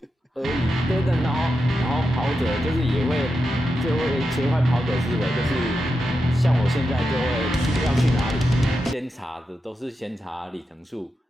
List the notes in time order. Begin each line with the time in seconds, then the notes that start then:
0.47 E1 E2 B2
0.59 E1 E2 B2
0.70 A1 A2 E3
0.81 E1 E2 B2
0.90 E1 E2 B2
1.13 E1 E2 B2
1.24 E1 E2 B2
1.36 E1 E2 B2
1.47 E1 E2 B2
1.58 E1 E2 B2
1.70 C2 C3 G3
1.80 E1 E2 B2
1.91 E1 E2 B2
2.02 E1 E2 B2
2.14 E1 E2 B2
2.24 E1 E2 B2
2.35 E1 E2 B2
2.46 A1 A2 E3
2.59 E1 E2 B2
2.70 E1 E2 B2
2.91 E1 E2 B2
3.01 E1 E2 B2
3.12 E1 E2 B2
3.24 E1 E2 B2
3.35 E1 E2 B2
3.44 C2 C3 G3
3.55 E1 E2 B2
3.67 E1 E2 B2
3.79 E1 E2 B2
3.89 E1 E2 B2
3.99 E1 E2 B2
4.12 E1 E2 B2
4.21 A1 A2 E3
4.33 E1 E2 B2
4.42 E1 E2 B2
4.46 B2
4.66 E1 E2 B2
4.77 E1 E2 B2
4.88 E1 E2 B2
4.99 E1 E2 B2
5.11 E1 E2 B2
5.22 D2 D3 A3 D4
5.44 E1 E2 B2
5.55 F1 F2 C3 F3
5.76 E1 E2 B2
5.88 E1 E2 B2
5.99 A1 A2 E3
6.10 E1 E2 B2
6.22 E1 E2 B2
6.45 E1 E2 B2
6.55 E1 E2 B2
6.65 E1 E2 B2
6.77 E1 E2 B2
6.87 E1 E2 B2
6.98 D2 D3 A3 D4
7.18 E1 E2 B2
7.31 F1 F2 C3 F3
7.53 E1 E2 B2, kick, crash
7.63 E1 E2 B2, kick
7.74 E1 E2 B2, kick, crash
7.85 E1 E2 B2, kick
7.97 snare, crash
8.06 E1 E2 B2, kick
8.18 C2 C3 G3, kick, crash
8.29 E1 E2 B2, kick
8.39 E1 E2 B2, kick, crash
8.51 E1 E2 B2, kick
8.62 F1 F2 C3, kick, crash
8.85 snare, crash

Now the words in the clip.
而已。对的，然后然后跑者就是也会就会切换跑者思维，就是像我现在就会去要去哪里，先查的都是先查里程数，